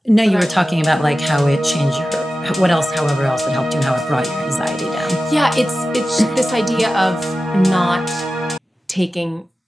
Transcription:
0.20 supersaw synth D#3 A#3 A#4 D#5
0.41 closed hi-hat
0.84 closed hi-hat
1.26 closed hi-hat
1.38 closed hi-hat
1.69 closed hi-hat
2.12 closed hi-hat
2.54 closed hi-hat
2.97 closed hi-hat
3.08 closed hi-hat
3.39 closed hi-hat
3.82 closed hi-hat
4.24 closed hi-hat
4.67 closed hi-hat
4.79 closed hi-hat
5.10 closed hi-hat
5.52 closed hi-hat
5.95 closed hi-hat
6.37 closed hi-hat
6.49 closed hi-hat
6.80 closed hi-hat
7.01 supersaw synth G#5
7.22 closed hi-hat
7.65 closed hi-hat
8.07 closed hi-hat
8.19 closed hi-hat
8.50 closed hi-hat

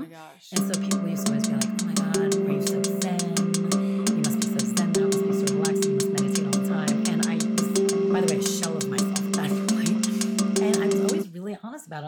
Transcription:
0.56 kalimba G3, closed hi-hat
0.74 closed hi-hat
0.91 kalimba G3, closed hi-hat
1.26 kalimba A3, closed hi-hat
1.44 closed hi-hat
1.61 closed hi-hat
1.79 closed hi-hat
1.97 kalimba G3, closed hi-hat
2.14 kalimba G4, closed hi-hat
2.32 kalimba F3, closed hi-hat
2.50 kalimba G3
2.67 closed hi-hat
2.84 closed hi-hat
3.02 closed hi-hat
3.19 closed hi-hat
3.37 kalimba G3, closed hi-hat
3.54 closed hi-hat
3.72 kalimba G3, closed hi-hat
4.07 kalimba A3, closed hi-hat
4.24 closed hi-hat
4.42 closed hi-hat
4.59 closed hi-hat
4.77 kalimba G3, closed hi-hat
4.95 kalimba G4, closed hi-hat
5.12 kalimba F3, closed hi-hat
5.30 kalimba G3
5.47 closed hi-hat
5.65 closed hi-hat
5.82 closed hi-hat
6.00 closed hi-hat
6.17 kalimba G3, closed hi-hat
6.35 closed hi-hat
6.53 kalimba G3, closed hi-hat
6.70 kalimba G3
6.88 kalimba A3, closed hi-hat
7.05 closed hi-hat
7.23 closed hi-hat
7.40 closed hi-hat
7.58 kalimba G3, closed hi-hat
7.75 kalimba G4, closed hi-hat
7.89 kalimba F3, closed hi-hat
8.10 kalimba G3
8.28 closed hi-hat
8.46 closed hi-hat
8.63 closed hi-hat
8.81 closed hi-hat
8.98 kalimba G3, closed hi-hat
9.16 closed hi-hat
9.33 kalimba G3, closed hi-hat
9.51 kalimba G3
9.68 kalimba A3, closed hi-hat
9.86 closed hi-hat
10.03 closed hi-hat
10.21 closed hi-hat
10.39 kalimba G3, closed hi-hat
10.56 kalimba G4, closed hi-hat
10.74 kalimba F3, closed hi-hat
10.91 kalimba G3, closed hi-hat
11.09 closed hi-hat

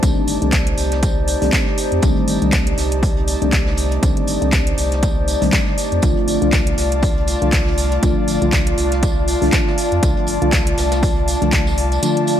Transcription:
Already playing: ambient pad A3 C4 G4 C5 D5, analog synth pad D#4 D5 A5
0.03 sub bass C2, fm electric piano D#3 G3 A3 C4 D4, kick, closed hi-hat, tambourine
0.27 sub bass G1, open hi-hat, tambourine
0.42 sub bass C2, fm electric piano D#3 G3 A3 C4 D4, closed hi-hat
0.52 kick, snare, clap, closed hi-hat, tambourine
0.67 closed hi-hat
0.78 sub bass C2, open hi-hat, tambourine
0.92 snare, closed hi-hat
1.03 kick, closed hi-hat, tambourine
1.28 open hi-hat, tambourine
1.42 sub bass C2, fm electric piano D#3 G3 A3 C4 D4, snare, open hi-hat
1.53 kick, snare, clap, closed hi-hat, tambourine
1.67 snare
1.78 open hi-hat, tambourine
1.92 sub bass F2, closed hi-hat
2.02 sub bass C2, fm electric piano D#3 G3 A3 C4 D4, kick, closed hi-hat, tambourine
2.16 closed hi-hat
2.28 sub bass G1, open hi-hat, tambourine
2.42 sub bass C2, fm electric piano D#3 G3 A3 C4 D4, closed hi-hat
2.52 kick, snare, clap, closed hi-hat, tambourine
2.67 closed hi-hat
2.78 sub bass C2, snare, open hi-hat, tambourine
2.92 closed hi-hat
3.03 kick, open hi-hat, tambourine
3.17 closed hi-hat
3.28 open hi-hat, tambourine
3.42 sub bass C2, fm electric piano D#3 G3 A3 C4 D4, closed hi-hat
3.52 kick, snare, clap, closed hi-hat, open hi-hat
3.66 snare
3.77 open hi-hat, tambourine
3.91 closed hi-hat
4.03 sub bass C2, fm electric piano D#3 G3 A3 C4 D4, kick, closed hi-hat, tambourine
4.17 closed hi-hat
4.27 sub bass G1, open hi-hat, tambourine
4.42 sub bass C2, fm electric piano D#3 G3 A3 C4 D4, closed hi-hat
4.52 kick, snare, clap, closed hi-hat, tambourine
4.67 closed hi-hat
4.78 sub bass C2, open hi-hat, tambourine
4.92 snare, closed hi-hat
5.03 kick, closed hi-hat, tambourine
5.28 open hi-hat, tambourine
5.41 sub bass C2, fm electric piano D#3 G3 A3 C4 D4, snare, open hi-hat
5.53 kick, snare, clap, closed hi-hat, tambourine
5.67 snare
5.78 open hi-hat, tambourine
5.92 sub bass F2, closed hi-hat
6.02 sub bass C2, fm electric piano D3 F3 A3 D4 F4, ambient pad D4 F4 D5 F5, analog synth pad F4, kick, closed hi-hat, tambourine
6.17 closed hi-hat
6.24 sub bass G1, analog synth pad A5, open hi-hat
6.28 tambourine
6.42 sub bass C2, fm electric piano D3 F3 A3 D4 F4, closed hi-hat
6.53 kick, snare, clap, closed hi-hat, tambourine
6.67 closed hi-hat
6.78 sub bass C2, snare, open hi-hat, tambourine
6.92 closed hi-hat
7.03 kick, open hi-hat, tambourine
7.17 closed hi-hat
7.27 open hi-hat, tambourine
7.42 sub bass C2, fm electric piano D3 F3 A3 D4 F4, closed hi-hat
7.52 kick, snare, clap, closed hi-hat, open hi-hat
7.67 snare
7.78 open hi-hat, tambourine
7.92 closed hi-hat
8.03 sub bass C2, fm electric piano D3 F3 A3 D4 F4, kick, closed hi-hat, tambourine
8.28 sub bass G1, open hi-hat, tambourine
8.42 sub bass C2, fm electric piano D3 F3 A3 D4 F4, closed hi-hat
8.52 kick, snare, clap, closed hi-hat, tambourine
8.67 closed hi-hat
8.78 sub bass C2, open hi-hat, tambourine
8.92 snare, closed hi-hat
9.03 kick, closed hi-hat, tambourine
9.28 open hi-hat, tambourine
9.42 sub bass C2, fm electric piano D3 F3 A3 D4 F4, snare, open hi-hat
9.52 kick, snare, clap, closed hi-hat, tambourine
9.67 snare
9.78 open hi-hat, tambourine
9.92 sub bass F2, closed hi-hat
10.03 sub bass C2, fm electric piano D3 F3 A3 D4 F4, kick, closed hi-hat, tambourine
10.17 closed hi-hat
10.27 sub bass G1, open hi-hat, tambourine
10.42 sub bass C2, fm electric piano D3 F3 A3 D4 F4, closed hi-hat
10.52 kick, snare, clap, closed hi-hat, tambourine
10.67 closed hi-hat
10.78 sub bass C2, snare, open hi-hat, tambourine
10.92 snare, closed hi-hat, tambourine
11.03 kick, open hi-hat, tambourine
11.16 closed hi-hat
11.28 open hi-hat, tambourine
11.42 sub bass C2, fm electric piano D3 F3 A3 D4 F4, closed hi-hat
11.52 kick, clap, closed hi-hat, tambourine
11.67 tambourine
11.78 closed hi-hat, open hi-hat
11.92 closed hi-hat, tambourine
12.03 fm electric piano D3 F3 A3 D4 F4, closed hi-hat, tambourine
12.17 closed hi-hat
12.27 open hi-hat, tambourine

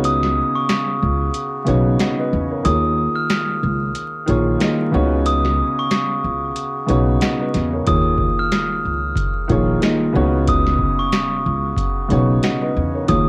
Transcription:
Already playing: upright bass C#2, upright piano C#3 B3 D#4 F#4 C#5
0.04 glockenspiel D#6, closed hi-hat
0.23 snare
0.55 glockenspiel C#6
0.69 snare, closed hi-hat
1.02 upright bass C#2
1.34 closed hi-hat
1.65 upright bass B1, upright piano C#3 B3 D#4 F#4 C#5, closed hi-hat
2.00 upright piano D#5 F#5, snare, closed hi-hat
2.19 upright piano B4 D#5
2.33 upright bass E2
2.51 upright piano A#4 C#5
2.63 upright bass D#2, upright piano D#3 A#3 F4 G#4 C#5, glockenspiel D#6, closed hi-hat
3.16 glockenspiel F6
3.30 snare, closed hi-hat
3.63 upright bass C#2
3.95 closed hi-hat
4.26 upright bass A#1, upright piano D#3 A#3 F4 G#4 C#5, closed hi-hat
4.58 upright piano D#3 A#3 F4 G#4 D#5, snare, closed hi-hat
4.90 upright bass C#2, upright piano C#3 B3 D#4 F#4 C#5
5.26 glockenspiel D#6, closed hi-hat
5.45 snare
5.79 glockenspiel C#6
5.91 snare, closed hi-hat
6.24 upright bass C#2
6.56 closed hi-hat
6.86 upright bass B1, upright piano C#3 B3 D#4 F#4 C#5, closed hi-hat
7.21 upright piano D#5 F#5, snare, closed hi-hat
7.41 upright piano B4 D#5
7.54 upright bass E2, snare, closed hi-hat
7.73 upright piano A#4 C#5
7.85 upright bass D#2, upright piano D#3 A#3 F4 G#4 C#5, glockenspiel D#6, kick, closed hi-hat
8.18 kick
8.39 glockenspiel F6
8.52 snare, closed hi-hat
8.85 upright bass C#2
9.16 kick, closed hi-hat
9.48 upright bass A#1, upright piano D#3 A#3 F4 G#4 C#5, kick, closed hi-hat
9.80 upright piano D#3 A#3 F4 G#4 D#5, snare, closed hi-hat
10.12 upright bass C#2, upright piano C#3 B3 D#4 F#4 C#5
10.47 glockenspiel D#6, kick, closed hi-hat
10.67 snare
10.79 kick
10.99 glockenspiel C#6
11.13 snare, closed hi-hat
11.46 upright bass C#2
11.76 kick, closed hi-hat
12.08 upright bass B1, upright piano C#3 B3 D#4 F#4 C#5, closed hi-hat
12.43 upright piano D#5 F#5, snare, closed hi-hat
12.62 upright piano B4 D#5
12.77 upright bass E2
12.95 upright piano A#4 C#5
13.06 upright bass D#2, upright piano D#3 A#3 F4 G#4 C#5, glockenspiel D#6, kick, closed hi-hat

